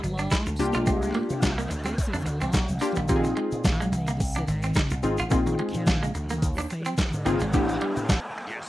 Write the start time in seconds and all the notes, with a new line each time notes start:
0.04 G1, muted clean electric guitar stroke, closed hi-hat, shaker
0.18 D4, closed hi-hat, shaker
0.31 E4, kick, snare, clap, closed hi-hat, shaker
0.46 D2, muted clean electric guitar stroke, shaker
0.59 C2 A#3 D4 F4 G4, closed hi-hat, shaker
0.73 B1 F4, closed hi-hat, shaker
0.86 C2 C4, kick, closed hi-hat, shaker
1.02 muted clean electric guitar stroke, closed hi-hat, shaker
1.14 A#3, closed hi-hat
1.30 C3, closed hi-hat, shaker
1.42 C2, kick, snare, clap, closed hi-hat, shaker
1.58 A#3, closed hi-hat, shaker
1.70 D2, muted clean electric guitar stroke, closed hi-hat, shaker
1.85 C4, closed hi-hat, shaker
1.98 kick, closed hi-hat, shaker
2.13 F2 D4, shaker
2.26 D2, muted clean electric guitar stroke, closed hi-hat, shaker
2.41 C2 C4, closed hi-hat, shaker
2.53 A#1, muted clean electric guitar stroke, kick, snare, clap, closed hi-hat, shaker
2.69 C2, closed hi-hat, shaker
2.81 A#3 D4 F4 G4, open hi-hat, shaker
2.95 A#1 G3, closed hi-hat, shaker
3.08 A#1 A#3 C4 D#4 F4 G4, kick, closed hi-hat, shaker
3.16 G#4
3.24 muted clean electric guitar stroke, closed hi-hat, shaker
3.37 G#3, closed hi-hat
3.52 A#2, closed hi-hat, shaker
3.64 A#1, kick, snare, clap, closed hi-hat, shaker
3.80 G#3, shaker
3.92 C2, muted clean electric guitar stroke, closed hi-hat, shaker
4.07 A#3, closed hi-hat, shaker
4.20 C2, kick, closed hi-hat, shaker
4.35 D4, closed hi-hat, shaker
4.48 G#1, muted clean electric guitar stroke, closed hi-hat, shaker
4.63 C4, closed hi-hat, shaker
4.74 D#4, kick, snare, clap, closed hi-hat, shaker
4.90 C2, muted clean electric guitar stroke, shaker
5.03 G#1 C4 D#4 F4 G#4, closed hi-hat, shaker
5.18 A1 F4, closed hi-hat, shaker
5.30 A#1 A#3 C4 D#4 F4 G#4, kick, closed hi-hat, shaker
5.47 muted clean electric guitar stroke, closed hi-hat, shaker
5.59 G#3, closed hi-hat
5.74 A#2, closed hi-hat, shaker
5.86 A#1, kick, snare, clap, closed hi-hat, shaker
6.03 G#3, shaker
6.15 D2, muted clean electric guitar stroke, closed hi-hat, shaker
6.29 A#3, closed hi-hat, shaker
6.42 D#2, kick, closed hi-hat, shaker
6.58 D4, closed hi-hat, shaker
6.70 muted clean electric guitar stroke, closed hi-hat, shaker
6.85 C4, closed hi-hat, shaker
6.97 muted clean electric guitar stroke, kick, snare, clap, closed hi-hat, shaker
7.13 G#2, shaker
7.25 G1 A#3 C4 D#4 F4 G#4, closed hi-hat, shaker
7.40 G#1 G#3, closed hi-hat, shaker
7.53 A1 A3 B3 D4 E4 G4, kick, closed hi-hat, shaker
7.69 muted clean electric guitar stroke, closed hi-hat, shaker
7.81 G3, closed hi-hat
7.96 A2, closed hi-hat, shaker
8.09 A1, kick, snare, clap, closed hi-hat, shaker